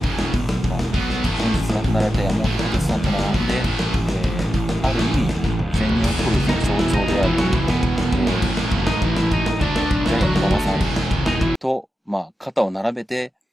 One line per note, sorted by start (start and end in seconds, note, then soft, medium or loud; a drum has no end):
0.03 0.18 E1 loud
0.03 0.32 E2 medium
0.03 0.33 B2 loud
0.03 0.33 E3 loud
0.03 kick loud
0.03 open hi-hat medium
0.18 0.33 E1 medium
0.18 snare loud
0.33 0.48 A1 medium
0.33 0.47 E2 medium
0.33 0.47 B2 medium
0.33 kick loud
0.33 open hi-hat medium
0.49 0.63 B1 medium
0.49 snare loud
0.64 0.78 E1 medium
0.64 0.77 E2 medium
0.64 0.78 B2 medium
0.64 kick loud
0.64 open hi-hat medium
0.79 0.93 E1 medium
0.79 snare loud
0.93 1.23 B1 medium
0.93 1.23 B2 medium
0.93 1.23 F#3 medium
0.93 1.24 B3 loud
0.93 kick loud
0.93 open hi-hat medium
1.10 snare medium
1.24 1.38 A1 medium
1.24 1.52 A2 medium
1.24 1.53 E3 medium
1.24 1.54 A3 medium
1.24 kick loud
1.24 crash loud
1.38 1.53 A1 medium
1.38 snare loud
1.54 1.68 A1 medium
1.54 1.67 A2 medium
1.54 1.68 E3 medium
1.54 kick loud
1.54 open hi-hat medium
1.69 1.84 A1 medium
1.69 snare loud
1.84 1.98 A1 medium
1.84 1.98 A2 medium
1.84 1.98 E3 medium
1.84 kick loud
1.84 open hi-hat medium
1.99 2.14 A1 medium
1.99 snare loud
2.14 2.28 A1 medium
2.14 2.28 A2 medium
2.14 2.28 E3 medium
2.14 kick loud
2.14 open hi-hat medium
2.29 2.43 A1 medium
2.29 snare loud
2.44 2.58 A1 loud
2.44 2.73 A2 medium
2.44 2.74 E3 medium
2.44 2.74 A3 medium
2.44 kick loud
2.44 open hi-hat medium
2.59 2.74 A1 medium
2.59 snare loud
2.74 2.88 C#2 medium
2.74 2.88 A2 medium
2.74 2.88 E3 medium
2.74 kick loud
2.74 open hi-hat medium
2.89 3.04 E2 medium
2.89 snare loud
3.04 3.19 G1 loud
3.04 3.33 G2 medium
3.04 3.34 D3 loud
3.04 3.34 G3 loud
3.04 kick loud
3.04 open hi-hat medium
3.19 3.34 G1 loud
3.19 snare loud
3.34 3.63 B1 medium
3.34 3.64 B2 medium
3.34 3.64 F#3 medium
3.34 3.64 B3 loud
3.34 kick loud
3.34 open hi-hat medium
3.50 snare loud
3.64 3.79 A1 medium
3.64 3.93 A2 medium
3.64 3.94 E3 medium
3.64 3.94 A3 loud
3.64 kick loud
3.64 crash medium
3.79 3.93 A1 medium
3.79 snare loud
3.94 4.08 A1 medium
3.94 4.08 A2 medium
3.94 4.08 E3 medium
3.94 kick loud
3.94 open hi-hat medium
4.09 4.23 A1 loud
4.09 snare loud
4.23 4.39 A1 loud
4.23 4.38 A2 medium
4.23 4.38 E3 medium
4.23 kick loud
4.23 open hi-hat medium
4.39 4.53 A1 loud
4.39 snare loud
4.54 4.68 A1 medium
4.54 4.68 A2 medium
4.54 4.68 E3 medium
4.54 kick loud
4.54 open hi-hat medium
4.69 4.83 A1 medium
4.69 snare loud
4.84 4.99 A1 medium
4.84 5.13 A2 medium
4.84 5.14 E3 medium
4.84 5.14 A3 medium
4.84 kick loud
4.84 open hi-hat medium
4.99 5.13 A1 medium
4.99 snare loud
5.14 5.28 C#2 medium
5.14 5.28 A2 medium
5.14 5.28 E3 medium
5.14 kick loud
5.14 open hi-hat medium
5.29 5.43 E2 medium
5.29 snare loud
5.44 5.59 A1 medium
5.44 5.58 A2 medium
5.44 5.58 E3 medium
5.44 kick loud
5.44 snare medium
5.59 5.73 D#2 medium
5.59 high tom medium
5.74 6.03 E1 medium
5.74 6.02 E2 medium
5.74 6.03 B2 medium
5.74 6.04 E3 loud
5.74 kick loud
5.74 mid tom medium
5.89 floor tom medium
6.03 6.18 E1 loud
6.03 6.48 E2 medium
6.03 6.48 B2 medium
6.03 6.48 E3 loud
6.03 kick loud
6.03 crash loud
6.19 6.33 E1 medium
6.19 snare loud
6.34 6.48 C#2 loud
6.34 kick loud
6.34 ride medium
6.48 6.63 E1 loud
6.48 7.21 E2 medium
6.48 7.23 B2 medium
6.48 7.26 E3 loud
6.48 6.62 D#4 medium
6.48 6.63 D#5 medium
6.48 snare loud
6.64 6.77 E1 loud
6.64 6.78 E3 medium
6.64 6.78 E4 medium
6.64 kick loud
6.64 ride medium
6.79 6.93 E1 loud
6.79 6.93 E3 medium
6.79 6.94 E4 medium
6.79 snare loud
6.93 7.07 E1 medium
6.93 7.24 D#4 loud
6.93 7.22 D#5 medium
6.93 kick loud
6.93 ride medium
7.08 7.22 E2 medium
7.08 snare loud
7.23 7.37 E1 loud
7.23 7.67 E2 medium
7.23 7.68 B2 medium
7.23 7.38 E3 medium
7.23 7.66 E3 loud
7.23 7.39 E4 loud
7.23 kick loud
7.23 ride medium
7.38 7.52 E1 medium
7.38 7.52 F#3 medium
7.38 7.54 F#4 loud
7.38 snare loud
7.53 7.67 C#2 loud
7.53 7.68 E3 medium
7.53 7.67 E4 loud
7.53 kick loud
7.53 ride medium
7.67 7.82 E1 medium
7.67 8.28 E2 medium
7.67 8.26 B2 medium
7.67 8.26 E3 medium
7.67 8.25 B3 medium
7.67 8.25 B4 medium
7.67 snare loud
7.83 7.97 E1 medium
7.83 kick loud
7.83 ride medium
7.98 8.12 E1 loud
7.98 snare loud
8.13 8.26 E1 medium
8.13 kick loud
8.13 ride medium
8.26 8.41 A1 loud
8.26 8.70 A2 loud
8.26 8.71 E3 loud
8.26 8.74 A3 loud
8.26 snare loud
8.42 8.56 A1 loud
8.42 kick loud
8.42 crash loud
8.57 8.71 A1 medium
8.57 snare loud
8.71 8.86 F#1 loud
8.71 9.46 A2 medium
8.71 9.46 E3 medium
8.71 9.47 A3 medium
8.71 kick loud
8.71 ride medium
8.87 9.01 A1 loud
8.87 9.03 D#4 medium
8.87 9.03 D#5 medium
8.87 snare loud
9.02 9.16 A1 loud
9.02 9.17 E3 medium
9.02 9.17 E4 medium
9.02 kick loud
9.02 ride medium
9.16 9.31 A1 loud
9.16 9.32 E3 medium
9.16 9.32 E4 medium
9.16 snare loud
9.32 9.46 A1 loud
9.32 9.61 D#4 medium
9.32 9.61 D#5 medium
9.32 kick loud
9.32 ride medium
9.46 9.60 A2 medium
9.46 snare loud
9.60 9.75 D2 loud
9.60 10.05 D3 medium
9.60 10.06 A3 medium
9.60 9.76 D4 loud
9.60 10.05 D4 loud
9.60 9.76 D5 medium
9.60 kick loud
9.60 ride medium
9.76 9.90 D2 medium
9.76 10.08 D4 loud
9.76 10.06 D5 medium
9.76 snare loud
9.90 10.05 B1 loud
9.90 kick loud
9.90 ride medium
10.06 10.20 D2 medium
10.06 10.82 D3 medium
10.06 10.21 E3 medium
10.06 10.81 A3 medium
10.06 10.80 D4 medium
10.06 10.22 E4 medium
10.06 snare loud
10.21 10.35 D2 loud
10.21 10.50 F#3 medium
10.21 10.53 F#4 medium
10.21 kick loud
10.21 ride medium
10.36 10.50 D2 loud
10.36 snare loud
10.51 10.65 D2 medium
10.51 10.73 A3 medium
10.51 10.74 A4 loud
10.51 kick loud
10.51 ride medium
10.66 10.80 D#2 medium
10.66 snare medium
10.80 10.95 E1 loud
10.80 11.25 E2 medium
10.80 11.26 B2 medium
10.80 11.25 E3 medium
10.80 kick loud
10.80 crash loud
10.96 11.10 E1 medium
10.96 snare loud
11.11 11.25 C#2 medium
11.11 kick loud
11.11 ride medium
11.25 11.40 E1 medium
11.25 11.55 E2 medium
11.25 11.55 B2 medium
11.25 11.55 E3 medium
11.25 11.41 D#4 medium
11.25 11.41 D#5 medium
11.25 snare loud
11.41 11.55 E1 loud
11.41 11.55 E3 medium
11.41 11.55 E4 medium
11.41 kick loud
11.41 ride medium